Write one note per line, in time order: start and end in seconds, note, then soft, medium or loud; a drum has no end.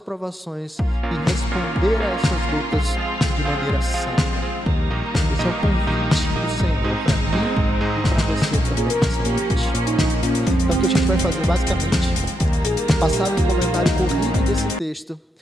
0.79 2.71 A#3 medium
0.79 2.71 C#4 medium
0.79 4.62 F4 medium
0.79 kick loud
1.03 1.25 A#2 medium
1.03 1.25 C#4 medium
1.03 1.25 F4 medium
1.03 1.25 A#4 medium
1.03 1.25 F5 medium
1.27 kick loud
1.27 snare loud
1.52 1.61 A#2 medium
1.52 1.61 C#4 medium
1.52 1.61 F4 medium
1.52 1.61 A#4 medium
1.52 1.61 F5 medium
1.64 1.97 A#2 medium
1.64 1.97 C#4 medium
1.64 1.97 F4 medium
1.64 1.97 A#4 medium
1.64 1.97 F5 medium
1.76 kick loud
2.00 2.46 A#2 medium
2.00 2.46 C#4 medium
2.00 2.46 F4 medium
2.00 2.46 A#4 medium
2.00 2.46 F5 medium
2.24 kick loud
2.24 snare loud
2.49 2.62 C#4 medium
2.49 2.62 F4 medium
2.49 2.62 A#4 medium
2.49 2.62 F5 medium
2.73 4.64 G#3 medium
2.73 4.64 C4 medium
2.73 kick loud
2.97 3.18 F3 medium
2.97 3.18 C4 medium
2.97 3.18 F4 medium
2.97 3.18 G#4 medium
2.97 3.18 F5 medium
3.21 kick loud
3.21 snare loud
3.45 3.55 F3 medium
3.45 3.55 C4 medium
3.45 3.55 F4 medium
3.45 3.55 G#4 medium
3.45 3.55 F5 loud
3.58 3.91 F3 medium
3.58 3.91 C4 medium
3.58 3.91 F4 medium
3.58 3.91 G#4 medium
3.58 3.91 F5 medium
3.70 kick loud
3.94 4.39 F3 medium
3.94 4.39 C4 medium
3.94 4.39 F4 medium
3.94 4.39 G#4 medium
3.94 4.39 F5 loud
4.18 kick loud
4.18 snare loud
4.42 4.56 C4 medium
4.42 4.56 F4 medium
4.42 4.56 G#4 medium
4.42 4.56 F5 medium
4.66 4.87 D#2 medium
4.66 6.58 G3 medium
4.66 6.58 A#3 medium
4.66 8.50 D#4 medium
4.66 kick loud
4.90 5.01 A#1 medium
4.90 5.12 D#3 medium
4.90 5.12 A#3 medium
4.90 5.12 D#4 medium
4.90 5.12 G4 medium
4.90 5.12 D#5 medium
5.15 5.36 D#2 medium
5.15 kick loud
5.15 snare loud
5.39 5.49 A#1 medium
5.39 5.48 D#3 medium
5.39 5.48 A#3 medium
5.39 5.48 D#4 medium
5.39 5.48 G4 medium
5.39 5.48 D#5 loud
5.51 5.84 D#3 medium
5.51 5.84 A#3 medium
5.51 5.84 D#4 medium
5.51 5.84 G4 medium
5.51 5.84 D#5 medium
5.63 5.74 D#2 medium
5.63 kick loud
5.87 6.08 A#1 medium
5.87 6.33 D#3 medium
5.87 6.33 A#3 medium
5.87 6.33 D#4 medium
5.87 6.33 G4 medium
5.87 6.33 D#5 loud
6.11 6.33 D#2 medium
6.11 kick loud
6.11 snare loud
6.36 6.57 A#1 medium
6.36 6.49 A#3 medium
6.36 6.49 D#4 medium
6.36 6.49 G4 medium
6.36 6.49 D#5 medium
6.60 6.81 G#1 medium
6.60 8.52 G#3 medium
6.60 8.52 C4 medium
6.60 kick loud
6.84 6.95 G#2 medium
6.84 7.06 G#2 medium
6.84 7.06 C4 medium
6.84 7.06 D#4 medium
6.84 7.06 G#4 medium
6.84 7.06 D#5 medium
7.08 7.29 G#1 medium
7.08 kick loud
7.08 snare loud
7.32 7.43 G#2 medium
7.32 7.42 G#2 loud
7.32 7.42 C4 medium
7.32 7.42 D#4 medium
7.32 7.42 G#4 medium
7.32 7.42 D#5 loud
7.45 7.78 G#2 medium
7.45 7.78 C4 medium
7.45 7.78 D#4 medium
7.45 7.78 G#4 medium
7.45 7.78 D#5 medium
7.57 7.78 G#1 medium
7.57 kick loud
7.81 8.02 G#2 medium
7.81 8.26 G#2 medium
7.81 8.26 C4 medium
7.81 8.26 D#4 medium
7.81 8.26 G#4 medium
7.81 8.26 D#5 loud
8.04 8.26 G#1 medium
8.04 kick loud
8.04 snare medium
8.18 snare medium
8.29 8.40 G#2 medium
8.29 8.43 C4 medium
8.29 8.43 D#4 medium
8.29 8.43 G#4 medium
8.29 8.43 D#5 medium
8.42 snare medium
8.53 8.74 A#1 medium
8.53 12.37 F3 medium
8.53 10.45 A#3 medium
8.53 10.45 C#4 medium
8.53 kick loud
8.53 closed hi-hat medium
8.65 closed hi-hat medium
8.77 8.88 A#2 medium
8.77 8.89 G#4 loud
8.77 closed hi-hat medium
8.89 9.27 A#4 loud
8.89 closed hi-hat medium
9.02 9.23 A#1 medium
9.02 kick loud
9.02 snare loud
9.02 closed hi-hat medium
9.14 closed hi-hat medium
9.25 9.36 A#2 medium
9.25 9.51 G4 loud
9.25 closed hi-hat medium
9.38 closed hi-hat medium
9.50 9.61 A#1 medium
9.50 9.84 F4 loud
9.50 kick loud
9.50 closed hi-hat medium
9.63 closed hi-hat medium
9.74 9.95 A#2 medium
9.74 closed hi-hat medium
9.86 10.20 D#4 loud
9.86 closed hi-hat medium
9.98 10.20 A#1 medium
9.98 kick loud
9.98 snare loud
9.98 closed hi-hat medium
10.10 closed hi-hat medium
10.22 10.44 A#2 loud
10.22 10.47 C#4 medium
10.22 closed hi-hat medium
10.35 closed hi-hat medium
10.47 10.68 F2 medium
10.47 12.39 G#3 medium
10.47 11.40 C4 medium
10.47 12.39 C4 medium
10.47 kick loud
10.47 closed hi-hat medium
10.60 closed hi-hat medium
10.71 10.82 F1 medium
10.71 closed hi-hat medium
10.83 closed hi-hat soft
10.95 11.16 F2 medium
10.95 kick loud
10.95 snare loud
10.95 closed hi-hat medium
11.07 closed hi-hat soft
11.19 11.30 F1 medium
11.19 closed hi-hat loud
11.32 closed hi-hat soft
11.44 11.54 F2 medium
11.44 kick loud
11.44 closed hi-hat medium
11.56 closed hi-hat medium
11.67 11.89 F1 medium
11.67 closed hi-hat medium
11.80 closed hi-hat medium
11.92 12.13 F2 medium
11.92 kick loud
11.92 snare loud
11.92 closed hi-hat medium
12.04 closed hi-hat medium
12.16 12.27 F1 medium
12.16 closed hi-hat loud
12.27 closed hi-hat medium
12.40 12.62 D#2 loud
12.40 14.79 D#3 medium
12.40 14.32 G3 medium
12.40 14.32 A#3 medium
12.40 kick loud
12.40 closed hi-hat medium
12.53 closed hi-hat soft
12.65 12.75 A#1 medium
12.65 12.77 G#4 loud
12.65 closed hi-hat medium
12.77 13.14 A#4 loud
12.77 closed hi-hat medium
12.88 13.10 D#2 medium
12.88 kick loud
12.88 snare loud
12.88 closed hi-hat medium
13.01 closed hi-hat medium
13.12 13.24 A#1 medium
13.12 13.38 G4 loud
13.12 closed hi-hat medium
13.25 closed hi-hat medium
13.37 13.48 D#2 medium
13.37 13.74 F4 loud
13.37 kick loud
13.37 closed hi-hat medium
13.50 closed hi-hat medium
13.61 13.82 A#1 medium
13.61 closed hi-hat loud
13.73 14.07 D#4 loud
13.73 closed hi-hat medium
13.86 14.07 D#2 medium
13.86 kick loud
13.86 snare loud
13.86 closed hi-hat medium
13.98 closed hi-hat medium
14.09 14.31 A#1 medium
14.09 14.32 C#4 medium
14.09 closed hi-hat medium
14.22 closed hi-hat medium
14.34 14.55 G#1 loud
14.34 14.79 G#3 medium
14.34 14.79 C4 medium
14.34 kick loud
14.34 closed hi-hat medium
14.46 closed hi-hat soft
14.58 14.69 G#2 medium
14.58 closed hi-hat medium
14.70 closed hi-hat medium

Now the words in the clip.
provações e responder a essas lutas de maneira santa. Esse é o convite do Senhor para mim e para você também nessa noite. Então, o que a gente vai fazer basicamente é passar um comentário corrido desse texto